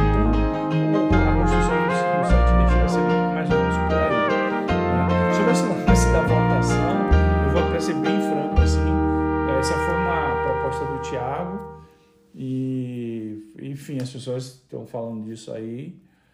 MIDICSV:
0, 0, Header, 1, 6, 480
1, 0, Start_track
1, 0, Key_signature, -3, "major"
1, 0, Tempo, 396825
1, 1344, Time_signature, 3, 2, 24, 8
1, 7588, Tempo, 430416
1, 9028, Tempo, 505476
1, 9988, Tempo, 547945
1, 15168, End_track
2, 0, Start_track
2, 0, Title_t, "Cavaquinho"
2, 0, Program_c, 0, 24
2, 0, Note_on_c, 0, 63, 69
2, 0, Note_on_c, 0, 68, 70
2, 0, Note_on_c, 0, 72, 79
2, 0, Note_on_c, 0, 75, 85
2, 384, Note_off_c, 0, 63, 0
2, 394, Note_off_c, 0, 75, 0
2, 398, Note_on_c, 0, 63, 56
2, 399, Note_off_c, 0, 68, 0
2, 399, Note_off_c, 0, 72, 0
2, 404, Note_on_c, 0, 68, 57
2, 404, Note_on_c, 0, 72, 68
2, 408, Note_on_c, 0, 75, 66
2, 634, Note_off_c, 0, 75, 0
2, 640, Note_off_c, 0, 72, 0
2, 646, Note_off_c, 0, 63, 0
2, 648, Note_on_c, 0, 75, 44
2, 649, Note_off_c, 0, 68, 0
2, 655, Note_on_c, 0, 72, 36
2, 670, Note_on_c, 0, 68, 31
2, 850, Note_off_c, 0, 68, 0
2, 850, Note_off_c, 0, 72, 0
2, 852, Note_on_c, 0, 63, 65
2, 862, Note_off_c, 0, 75, 0
2, 865, Note_on_c, 0, 68, 60
2, 865, Note_on_c, 0, 72, 65
2, 876, Note_on_c, 0, 75, 66
2, 1112, Note_off_c, 0, 63, 0
2, 1117, Note_off_c, 0, 75, 0
2, 1119, Note_off_c, 0, 68, 0
2, 1119, Note_off_c, 0, 72, 0
2, 1132, Note_on_c, 0, 75, 53
2, 1147, Note_on_c, 0, 72, 51
2, 1148, Note_on_c, 0, 68, 45
2, 1342, Note_off_c, 0, 68, 0
2, 1345, Note_off_c, 0, 72, 0
2, 1350, Note_off_c, 0, 75, 0
2, 1356, Note_on_c, 0, 68, 69
2, 1358, Note_on_c, 0, 65, 75
2, 1359, Note_on_c, 0, 72, 69
2, 1366, Note_on_c, 0, 77, 87
2, 1814, Note_off_c, 0, 68, 0
2, 1822, Note_off_c, 0, 65, 0
2, 1823, Note_off_c, 0, 72, 0
2, 1827, Note_on_c, 0, 65, 58
2, 1829, Note_on_c, 0, 68, 71
2, 1834, Note_off_c, 0, 77, 0
2, 1838, Note_on_c, 0, 72, 70
2, 1839, Note_on_c, 0, 77, 57
2, 2279, Note_off_c, 0, 65, 0
2, 2286, Note_off_c, 0, 72, 0
2, 2287, Note_off_c, 0, 68, 0
2, 2293, Note_on_c, 0, 65, 62
2, 2301, Note_on_c, 0, 72, 59
2, 2302, Note_on_c, 0, 68, 60
2, 2308, Note_off_c, 0, 77, 0
2, 2320, Note_on_c, 0, 77, 70
2, 2760, Note_off_c, 0, 77, 0
2, 2765, Note_off_c, 0, 65, 0
2, 2770, Note_on_c, 0, 62, 68
2, 2772, Note_off_c, 0, 68, 0
2, 2774, Note_on_c, 0, 77, 83
2, 2777, Note_on_c, 0, 70, 66
2, 2778, Note_off_c, 0, 72, 0
2, 2786, Note_on_c, 0, 74, 75
2, 3248, Note_off_c, 0, 62, 0
2, 3256, Note_off_c, 0, 77, 0
2, 3261, Note_off_c, 0, 70, 0
2, 3262, Note_off_c, 0, 74, 0
2, 3263, Note_on_c, 0, 62, 52
2, 3266, Note_on_c, 0, 70, 54
2, 3273, Note_on_c, 0, 77, 49
2, 3285, Note_on_c, 0, 74, 56
2, 3515, Note_off_c, 0, 74, 0
2, 3516, Note_off_c, 0, 62, 0
2, 3517, Note_off_c, 0, 70, 0
2, 3521, Note_off_c, 0, 77, 0
2, 3529, Note_on_c, 0, 74, 36
2, 3544, Note_on_c, 0, 77, 37
2, 3546, Note_on_c, 0, 70, 34
2, 3728, Note_off_c, 0, 70, 0
2, 3731, Note_off_c, 0, 77, 0
2, 3732, Note_on_c, 0, 62, 53
2, 3738, Note_off_c, 0, 74, 0
2, 3742, Note_on_c, 0, 70, 60
2, 3746, Note_on_c, 0, 77, 63
2, 3753, Note_on_c, 0, 74, 62
2, 4221, Note_off_c, 0, 62, 0
2, 4226, Note_off_c, 0, 70, 0
2, 4228, Note_off_c, 0, 77, 0
2, 4231, Note_off_c, 0, 74, 0
2, 4234, Note_on_c, 0, 67, 66
2, 4242, Note_on_c, 0, 70, 68
2, 4242, Note_on_c, 0, 75, 74
2, 4247, Note_on_c, 0, 79, 76
2, 4691, Note_off_c, 0, 67, 0
2, 4701, Note_off_c, 0, 70, 0
2, 4705, Note_on_c, 0, 67, 50
2, 4709, Note_off_c, 0, 79, 0
2, 4712, Note_off_c, 0, 75, 0
2, 4716, Note_on_c, 0, 70, 58
2, 4717, Note_on_c, 0, 75, 63
2, 4723, Note_on_c, 0, 79, 64
2, 4950, Note_off_c, 0, 79, 0
2, 4954, Note_off_c, 0, 75, 0
2, 4964, Note_off_c, 0, 67, 0
2, 4964, Note_on_c, 0, 79, 37
2, 4968, Note_on_c, 0, 75, 37
2, 4969, Note_off_c, 0, 70, 0
2, 4984, Note_on_c, 0, 70, 37
2, 5187, Note_off_c, 0, 70, 0
2, 5191, Note_off_c, 0, 79, 0
2, 5193, Note_off_c, 0, 75, 0
2, 5196, Note_on_c, 0, 67, 62
2, 5201, Note_on_c, 0, 70, 62
2, 5207, Note_on_c, 0, 75, 66
2, 5215, Note_on_c, 0, 79, 64
2, 5654, Note_off_c, 0, 70, 0
2, 5657, Note_off_c, 0, 75, 0
2, 5659, Note_on_c, 0, 69, 76
2, 5661, Note_off_c, 0, 67, 0
2, 5666, Note_off_c, 0, 79, 0
2, 5666, Note_on_c, 0, 65, 80
2, 5666, Note_on_c, 0, 72, 74
2, 5671, Note_on_c, 0, 75, 80
2, 6145, Note_off_c, 0, 69, 0
2, 6148, Note_off_c, 0, 72, 0
2, 6151, Note_off_c, 0, 75, 0
2, 6152, Note_off_c, 0, 65, 0
2, 6156, Note_on_c, 0, 65, 63
2, 6163, Note_on_c, 0, 69, 65
2, 6173, Note_on_c, 0, 72, 65
2, 6173, Note_on_c, 0, 75, 74
2, 6394, Note_off_c, 0, 75, 0
2, 6398, Note_off_c, 0, 72, 0
2, 6408, Note_off_c, 0, 65, 0
2, 6409, Note_on_c, 0, 75, 50
2, 6411, Note_off_c, 0, 69, 0
2, 6413, Note_on_c, 0, 72, 38
2, 6426, Note_on_c, 0, 69, 29
2, 6618, Note_off_c, 0, 69, 0
2, 6623, Note_on_c, 0, 65, 61
2, 6626, Note_off_c, 0, 72, 0
2, 6632, Note_off_c, 0, 75, 0
2, 6632, Note_on_c, 0, 69, 70
2, 6640, Note_on_c, 0, 72, 65
2, 6645, Note_on_c, 0, 75, 74
2, 7086, Note_off_c, 0, 65, 0
2, 7100, Note_off_c, 0, 75, 0
2, 7100, Note_on_c, 0, 65, 75
2, 7104, Note_off_c, 0, 69, 0
2, 7109, Note_off_c, 0, 72, 0
2, 7109, Note_on_c, 0, 70, 83
2, 7114, Note_on_c, 0, 75, 94
2, 7115, Note_on_c, 0, 77, 89
2, 7585, Note_off_c, 0, 65, 0
2, 7588, Note_off_c, 0, 70, 0
2, 7589, Note_off_c, 0, 77, 0
2, 7590, Note_on_c, 0, 62, 61
2, 7592, Note_off_c, 0, 75, 0
2, 7593, Note_on_c, 0, 70, 53
2, 7603, Note_on_c, 0, 77, 59
2, 7614, Note_on_c, 0, 74, 69
2, 7822, Note_off_c, 0, 74, 0
2, 7827, Note_off_c, 0, 77, 0
2, 7829, Note_off_c, 0, 62, 0
2, 7830, Note_off_c, 0, 70, 0
2, 7836, Note_on_c, 0, 74, 41
2, 7841, Note_on_c, 0, 77, 37
2, 7853, Note_on_c, 0, 70, 36
2, 8044, Note_off_c, 0, 70, 0
2, 8049, Note_off_c, 0, 74, 0
2, 8051, Note_on_c, 0, 62, 57
2, 8052, Note_off_c, 0, 77, 0
2, 8058, Note_on_c, 0, 70, 69
2, 8066, Note_on_c, 0, 77, 71
2, 8070, Note_on_c, 0, 74, 74
2, 8526, Note_off_c, 0, 62, 0
2, 8533, Note_off_c, 0, 74, 0
2, 8533, Note_off_c, 0, 77, 0
2, 8533, Note_on_c, 0, 67, 74
2, 8535, Note_off_c, 0, 70, 0
2, 8537, Note_on_c, 0, 75, 73
2, 8539, Note_on_c, 0, 70, 76
2, 8539, Note_on_c, 0, 79, 65
2, 9017, Note_off_c, 0, 67, 0
2, 9022, Note_on_c, 0, 67, 64
2, 9031, Note_off_c, 0, 70, 0
2, 9031, Note_off_c, 0, 75, 0
2, 9035, Note_on_c, 0, 70, 64
2, 9035, Note_on_c, 0, 75, 60
2, 9037, Note_off_c, 0, 79, 0
2, 9041, Note_on_c, 0, 79, 71
2, 9477, Note_off_c, 0, 67, 0
2, 9481, Note_on_c, 0, 67, 71
2, 9487, Note_off_c, 0, 70, 0
2, 9489, Note_off_c, 0, 75, 0
2, 9491, Note_on_c, 0, 70, 71
2, 9493, Note_on_c, 0, 75, 80
2, 9494, Note_off_c, 0, 79, 0
2, 9498, Note_on_c, 0, 79, 72
2, 9971, Note_off_c, 0, 67, 0
2, 9975, Note_on_c, 0, 67, 68
2, 9991, Note_off_c, 0, 70, 0
2, 9995, Note_on_c, 0, 70, 70
2, 10007, Note_off_c, 0, 75, 0
2, 10010, Note_on_c, 0, 75, 66
2, 10020, Note_off_c, 0, 79, 0
2, 10024, Note_on_c, 0, 79, 75
2, 13042, Note_off_c, 0, 67, 0
2, 13061, Note_off_c, 0, 70, 0
2, 13076, Note_off_c, 0, 75, 0
2, 13090, Note_off_c, 0, 79, 0
2, 15168, End_track
3, 0, Start_track
3, 0, Title_t, "Trumpet"
3, 0, Program_c, 1, 56
3, 0, Note_on_c, 1, 68, 83
3, 312, Note_on_c, 1, 65, 48
3, 330, Note_off_c, 1, 68, 0
3, 403, Note_on_c, 1, 63, 71
3, 421, Note_off_c, 1, 65, 0
3, 873, Note_off_c, 1, 63, 0
3, 1340, Note_on_c, 1, 68, 67
3, 1429, Note_on_c, 1, 70, 62
3, 1447, Note_off_c, 1, 68, 0
3, 1519, Note_on_c, 1, 68, 70
3, 1537, Note_off_c, 1, 70, 0
3, 1630, Note_on_c, 1, 70, 71
3, 1648, Note_off_c, 1, 68, 0
3, 1723, Note_on_c, 1, 68, 82
3, 1741, Note_off_c, 1, 70, 0
3, 2042, Note_on_c, 1, 70, 90
3, 2061, Note_off_c, 1, 68, 0
3, 2287, Note_on_c, 1, 72, 82
3, 2305, Note_off_c, 1, 70, 0
3, 2702, Note_on_c, 1, 75, 70
3, 2720, Note_off_c, 1, 72, 0
3, 2763, Note_on_c, 1, 74, 81
3, 2781, Note_off_c, 1, 75, 0
3, 3253, Note_on_c, 1, 72, 83
3, 3272, Note_off_c, 1, 74, 0
3, 3423, Note_off_c, 1, 72, 0
3, 3443, Note_on_c, 1, 72, 60
3, 3524, Note_on_c, 1, 70, 90
3, 3542, Note_off_c, 1, 72, 0
3, 4004, Note_off_c, 1, 70, 0
3, 4232, Note_on_c, 1, 70, 85
3, 4679, Note_off_c, 1, 70, 0
3, 4716, Note_on_c, 1, 75, 97
3, 4959, Note_on_c, 1, 74, 108
3, 4977, Note_off_c, 1, 75, 0
3, 5186, Note_on_c, 1, 72, 94
3, 5204, Note_off_c, 1, 74, 0
3, 5439, Note_off_c, 1, 72, 0
3, 5446, Note_on_c, 1, 70, 76
3, 5548, Note_off_c, 1, 70, 0
3, 5668, Note_on_c, 1, 69, 81
3, 6148, Note_on_c, 1, 72, 96
3, 6166, Note_off_c, 1, 69, 0
3, 6882, Note_off_c, 1, 72, 0
3, 7122, Note_on_c, 1, 70, 88
3, 7563, Note_off_c, 1, 70, 0
3, 7599, Note_on_c, 1, 70, 84
3, 8050, Note_on_c, 1, 68, 74
3, 8067, Note_off_c, 1, 70, 0
3, 8311, Note_on_c, 1, 67, 83
3, 8328, Note_off_c, 1, 68, 0
3, 9496, Note_off_c, 1, 67, 0
3, 9993, Note_on_c, 1, 70, 76
3, 12841, Note_off_c, 1, 70, 0
3, 15168, End_track
4, 0, Start_track
4, 0, Title_t, "Trumpet"
4, 0, Program_c, 2, 56
4, 0, Note_on_c, 2, 63, 71
4, 310, Note_on_c, 2, 62, 41
4, 328, Note_off_c, 2, 63, 0
4, 410, Note_on_c, 2, 60, 52
4, 428, Note_off_c, 2, 62, 0
4, 877, Note_off_c, 2, 60, 0
4, 1351, Note_on_c, 2, 65, 56
4, 1433, Note_on_c, 2, 67, 57
4, 1452, Note_off_c, 2, 65, 0
4, 1544, Note_on_c, 2, 65, 60
4, 1562, Note_off_c, 2, 67, 0
4, 1635, Note_on_c, 2, 67, 64
4, 1653, Note_off_c, 2, 65, 0
4, 1744, Note_on_c, 2, 65, 77
4, 1762, Note_off_c, 2, 67, 0
4, 2076, Note_on_c, 2, 67, 75
4, 2094, Note_off_c, 2, 65, 0
4, 2302, Note_on_c, 2, 68, 66
4, 2320, Note_off_c, 2, 67, 0
4, 2688, Note_on_c, 2, 72, 51
4, 2706, Note_off_c, 2, 68, 0
4, 2772, Note_on_c, 2, 70, 74
4, 2790, Note_off_c, 2, 72, 0
4, 3260, Note_on_c, 2, 65, 66
4, 3278, Note_off_c, 2, 70, 0
4, 3426, Note_off_c, 2, 65, 0
4, 3433, Note_on_c, 2, 68, 52
4, 3528, Note_on_c, 2, 65, 73
4, 3546, Note_off_c, 2, 68, 0
4, 4006, Note_off_c, 2, 65, 0
4, 4235, Note_on_c, 2, 67, 74
4, 4681, Note_off_c, 2, 67, 0
4, 4735, Note_on_c, 2, 70, 78
4, 4972, Note_off_c, 2, 70, 0
4, 4972, Note_on_c, 2, 70, 82
4, 5192, Note_on_c, 2, 67, 80
4, 5210, Note_off_c, 2, 70, 0
4, 5446, Note_off_c, 2, 67, 0
4, 5468, Note_on_c, 2, 67, 73
4, 5565, Note_off_c, 2, 67, 0
4, 5691, Note_on_c, 2, 65, 73
4, 6152, Note_on_c, 2, 69, 82
4, 6170, Note_off_c, 2, 65, 0
4, 6884, Note_off_c, 2, 69, 0
4, 7102, Note_on_c, 2, 65, 77
4, 7552, Note_off_c, 2, 65, 0
4, 7593, Note_on_c, 2, 65, 62
4, 8050, Note_off_c, 2, 65, 0
4, 8050, Note_on_c, 2, 65, 69
4, 8292, Note_on_c, 2, 63, 58
4, 8308, Note_off_c, 2, 65, 0
4, 9487, Note_off_c, 2, 63, 0
4, 9989, Note_on_c, 2, 67, 77
4, 12836, Note_off_c, 2, 67, 0
4, 15168, End_track
5, 0, Start_track
5, 0, Title_t, "Harp"
5, 0, Program_c, 3, 46
5, 0, Note_on_c, 3, 51, 79
5, 0, Note_on_c, 3, 58, 67
5, 0, Note_on_c, 3, 63, 77
5, 163, Note_on_c, 3, 56, 65
5, 390, Note_on_c, 3, 60, 69
5, 640, Note_off_c, 3, 63, 0
5, 645, Note_on_c, 3, 63, 87
5, 850, Note_off_c, 3, 51, 0
5, 865, Note_on_c, 3, 51, 66
5, 926, Note_off_c, 3, 56, 0
5, 1113, Note_on_c, 3, 56, 66
5, 1344, Note_on_c, 3, 53, 79
5, 1404, Note_off_c, 3, 51, 0
5, 1404, Note_off_c, 3, 56, 0
5, 1593, Note_on_c, 3, 56, 64
5, 1812, Note_off_c, 3, 60, 0
5, 1817, Note_on_c, 3, 60, 66
5, 2068, Note_on_c, 3, 65, 70
5, 2282, Note_off_c, 3, 53, 0
5, 2296, Note_on_c, 3, 53, 68
5, 2545, Note_off_c, 3, 56, 0
5, 2560, Note_on_c, 3, 56, 65
5, 2772, Note_off_c, 3, 53, 0
5, 2786, Note_on_c, 3, 53, 80
5, 2837, Note_off_c, 3, 56, 0
5, 2841, Note_off_c, 3, 58, 0
5, 3032, Note_on_c, 3, 58, 56
5, 3261, Note_on_c, 3, 62, 66
5, 3334, Note_off_c, 3, 63, 0
5, 3510, Note_off_c, 3, 65, 0
5, 3515, Note_on_c, 3, 65, 67
5, 3733, Note_off_c, 3, 53, 0
5, 3747, Note_on_c, 3, 53, 65
5, 3995, Note_off_c, 3, 58, 0
5, 4000, Note_on_c, 3, 58, 54
5, 4227, Note_on_c, 3, 55, 85
5, 4286, Note_off_c, 3, 53, 0
5, 4476, Note_off_c, 3, 58, 0
5, 4481, Note_on_c, 3, 58, 61
5, 4709, Note_on_c, 3, 63, 67
5, 4781, Note_off_c, 3, 62, 0
5, 4967, Note_on_c, 3, 67, 77
5, 5178, Note_off_c, 3, 55, 0
5, 5193, Note_on_c, 3, 55, 70
5, 5446, Note_off_c, 3, 60, 0
5, 5448, Note_off_c, 3, 58, 0
5, 5453, Note_on_c, 3, 58, 60
5, 5679, Note_on_c, 3, 53, 80
5, 5732, Note_off_c, 3, 55, 0
5, 5936, Note_on_c, 3, 57, 67
5, 6009, Note_off_c, 3, 58, 0
5, 6149, Note_off_c, 3, 63, 0
5, 6154, Note_on_c, 3, 63, 71
5, 6415, Note_off_c, 3, 65, 0
5, 6420, Note_on_c, 3, 65, 73
5, 6631, Note_off_c, 3, 53, 0
5, 6646, Note_on_c, 3, 53, 68
5, 6894, Note_off_c, 3, 57, 0
5, 6899, Note_on_c, 3, 57, 64
5, 7103, Note_off_c, 3, 53, 0
5, 7117, Note_on_c, 3, 53, 85
5, 7365, Note_on_c, 3, 58, 76
5, 7438, Note_off_c, 3, 57, 0
5, 7590, Note_on_c, 3, 62, 76
5, 7645, Note_off_c, 3, 53, 0
5, 7657, Note_off_c, 3, 63, 0
5, 7797, Note_off_c, 3, 67, 0
5, 7818, Note_off_c, 3, 65, 0
5, 7823, Note_on_c, 3, 65, 89
5, 8045, Note_on_c, 3, 53, 70
5, 8298, Note_off_c, 3, 58, 0
5, 8303, Note_on_c, 3, 58, 72
5, 8522, Note_on_c, 3, 55, 88
5, 8579, Note_off_c, 3, 53, 0
5, 8782, Note_off_c, 3, 58, 0
5, 8786, Note_on_c, 3, 58, 69
5, 9022, Note_on_c, 3, 63, 67
5, 9080, Note_off_c, 3, 62, 0
5, 9264, Note_on_c, 3, 67, 73
5, 9479, Note_off_c, 3, 55, 0
5, 9490, Note_on_c, 3, 55, 66
5, 9745, Note_off_c, 3, 58, 0
5, 9748, Note_on_c, 3, 58, 58
5, 9916, Note_off_c, 3, 55, 0
5, 9927, Note_on_c, 3, 55, 78
5, 9980, Note_off_c, 3, 58, 0
5, 9984, Note_on_c, 3, 58, 70
5, 10031, Note_off_c, 3, 63, 0
5, 10034, Note_on_c, 3, 63, 80
5, 10366, Note_off_c, 3, 65, 0
5, 11382, Note_off_c, 3, 67, 0
5, 12831, Note_off_c, 3, 58, 0
5, 12881, Note_off_c, 3, 63, 0
5, 13057, Note_off_c, 3, 55, 0
5, 15168, End_track
6, 0, Start_track
6, 0, Title_t, "Upright bass"
6, 0, Program_c, 4, 32
6, 0, Note_on_c, 4, 32, 87
6, 528, Note_off_c, 4, 32, 0
6, 1336, Note_on_c, 4, 29, 87
6, 1959, Note_off_c, 4, 29, 0
6, 2781, Note_on_c, 4, 34, 89
6, 3406, Note_off_c, 4, 34, 0
6, 4226, Note_on_c, 4, 39, 79
6, 4854, Note_off_c, 4, 39, 0
6, 5674, Note_on_c, 4, 41, 79
6, 6297, Note_off_c, 4, 41, 0
6, 7111, Note_on_c, 4, 34, 92
6, 7423, Note_off_c, 4, 34, 0
6, 7592, Note_on_c, 4, 34, 91
6, 8199, Note_off_c, 4, 34, 0
6, 8521, Note_on_c, 4, 39, 80
6, 9176, Note_off_c, 4, 39, 0
6, 9982, Note_on_c, 4, 39, 79
6, 12829, Note_off_c, 4, 39, 0
6, 15168, End_track
0, 0, End_of_file